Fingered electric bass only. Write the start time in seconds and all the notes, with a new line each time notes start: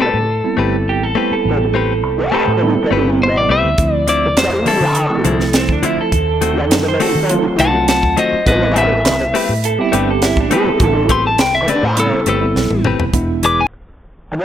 0.14 A2
0.57 G1
1.02 A1
1.31 muted fingered electric bass stroke
1.45 A1
2.03 C2
2.48 A2
2.91 G1
3.35 A1
3.49 C2
3.64 D2
3.78 D2
4.37 F2
4.81 D3
5.24 C2
5.69 D2
5.98 muted fingered electric bass stroke
6.12 D#2
6.70 F#2
7.15 D#3
7.59 C2
8.03 D#2
8.33 muted fingered electric bass stroke
8.46 A1
9.04 C2
9.49 A2
9.93 G1
10.37 A1
10.67 muted fingered electric bass stroke
10.80 A1
11.39 C2
11.83 A2
12.26 G1
12.55 B1
12.71 A1
12.84 G1
13.00 E1
13.13 E1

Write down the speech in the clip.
لكم. طيب وأحسن تأويلا التأويل العاقبة يعني لما الإنسان بيكون والله بعرف شخص زرته قبل عام أنا